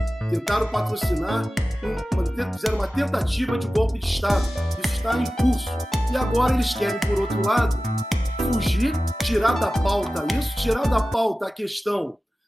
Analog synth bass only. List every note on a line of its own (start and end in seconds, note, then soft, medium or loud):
0.21 0.39 A2 loud
0.48 0.66 A1 loud
0.75 0.93 A2 medium
1.03 1.21 A1 loud
1.30 1.48 A2 medium
1.57 1.75 G#1 medium
1.85 2.02 G1 medium
2.12 2.29 F#1 loud
2.39 2.57 F#2 medium
2.67 2.84 F#1 loud
2.94 3.23 F#2 loud
3.21 3.39 F#1 loud
3.48 3.77 F#2 loud
3.75 3.93 F#1 medium
4.03 4.20 F1 medium
4.30 4.48 E1 loud
4.57 4.75 E2 loud
4.85 5.02 E1 loud
5.12 5.29 E2 loud
5.39 5.57 E1 loud
5.66 5.84 E2 loud
5.94 6.11 A#1 medium
6.21 6.56 A1 medium
6.75 6.93 A2 medium
7.03 7.20 A1 loud
7.30 7.48 A2 medium
7.57 7.75 A1 loud
7.84 8.02 A2 loud
8.12 8.29 F1 medium
8.39 8.74 E1 loud
8.94 9.11 E2 loud
9.21 9.39 E1 loud
9.48 9.66 E2 loud
9.76 9.93 E1 loud
10.03 10.20 E2 loud
10.30 10.48 G#1 medium
10.57 10.75 G1 medium
10.84 11.02 F#1 loud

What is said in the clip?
Tentaram patrocinar, uma, fizeram uma tentativa de golpe de Estado. Isso está em curso. E agora eles querem, por outro lado, fugir, tirar da pauta isso, tirar da pauta a questão